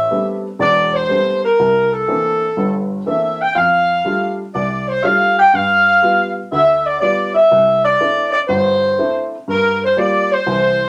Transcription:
Already playing: E5
0.11 G3 A3 B3 C4 D4
0.59 E1 E2 D5
0.94 C5
1.09 G3 A3 B3 C4 D4
1.45 A#4
1.59 C2
1.92 A4
2.08 E3 A3 A#3 C4 D4
2.57 G1 G2
3.06 E3 A3 A#3 C4 D4 E5
3.42 G5
3.56 F2 F5
4.05 G3 A3 D4 F4
4.54 C2 D5
4.89 C5
5.04 G3 A3 D4 F4 F5
5.39 G5
5.54 G2 F5
6.02 G3 B3 F4
6.52 D2 D3 E5
6.86 D5
7.01 G3 B3 F4 D5
7.35 E5
7.51 C2
7.84 D5
8.00 A3 C4 D4 E4
8.33 D5
8.48 G1 G2 C5
8.98 A3 C4 D4 E4
9.48 G2 A#4
9.85 C5
9.97 G3 A#3 F4 D5
10.32 C5
10.46 C2 E3

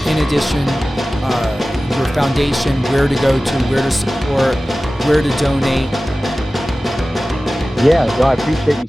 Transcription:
Already playing: B1
0.06 snare
0.20 B1, kick, crash
0.35 B1, snare
0.51 F#1, kick, crash
0.67 A#1, snare
0.81 F#1, kick, crash
0.97 G#1, snare
1.12 G#1, kick, crash
1.29 snare
1.44 G#1, kick, crash
1.59 G#1, snare
1.74 E1, kick, crash
1.90 E1, snare
2.05 E2, kick, crash
2.21 E1, snare
2.36 B1, kick, crash
2.52 snare
2.67 B1, kick, crash
2.83 B1, snare
2.98 F#1, kick, crash
3.15 A#1, snare
3.29 A#1, kick, crash
3.46 G#1, snare
3.60 G#1, kick, crash
3.76 snare
3.91 G#1, kick, crash
4.06 G#1, snare
4.21 E1, kick, crash
4.37 E1, snare
4.53 E2, kick, crash
4.68 E1, snare
4.84 B1, kick, crash
5.00 snare
5.14 B1, kick, crash
5.29 B1, snare
5.45 F#1, kick, crash
5.62 A#1, snare
5.76 F#1, kick, crash
5.92 G#1, snare
6.07 G#1, kick, crash
6.23 snare
6.38 G#1, kick, crash
6.53 F#1, snare
6.69 E1, kick, crash
6.84 E1, snare
6.99 E2, kick, crash
7.15 A#1, snare
7.29 B1, kick, crash
7.46 snare
7.60 B1, kick, crash
7.77 F1, snare
7.92 F#1, kick, crash
8.08 A#1, snare
8.22 G1, kick, crash
8.38 G#1, snare
8.53 G#1, kick, snare
8.69 snare

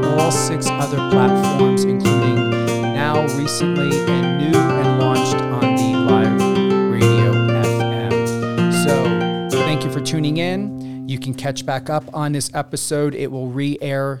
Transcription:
Already playing: C3 A#3 D4 G4 A#4 G5
0.03 D#4, shaker
0.18 C4, shaker
0.34 A4
0.66 C4
0.81 shaker
0.97 F4
1.12 G3
1.28 G4
1.43 C4, shaker
1.59 G3
2.05 A#2 F5, shaker
2.22 C5
2.36 F5
2.52 D5, shaker
2.67 A#3, shaker
2.83 G5
3.14 A#3 A#4
3.28 shaker
3.45 D#5
3.60 F3
3.76 F5
3.91 A#4, shaker
4.07 F3
4.23 G5
4.53 C3 G4, shaker
4.69 D4
4.84 G4
5.00 D#4
5.15 C4, shaker
5.32 A4
5.62 C4
5.77 shaker
5.93 F4
6.08 G3
6.24 G4
6.39 C4, shaker
6.55 G3
6.70 A4
7.01 A#2 F5, shaker
7.18 C5
7.33 F5
7.48 D5
7.64 A#3, shaker
7.80 G5
8.11 A#3 A#4, shaker
8.26 shaker
8.42 D#5
8.57 F3, shaker
8.74 F5
8.88 A#4, shaker
9.05 F3
9.21 G5
9.50 C3, shaker
9.56 C4 C5

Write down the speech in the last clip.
all six other platforms, including now recently and new and launched on the live radio FM. So, Thank you for tuning in. You can catch back up on this episode. It will re air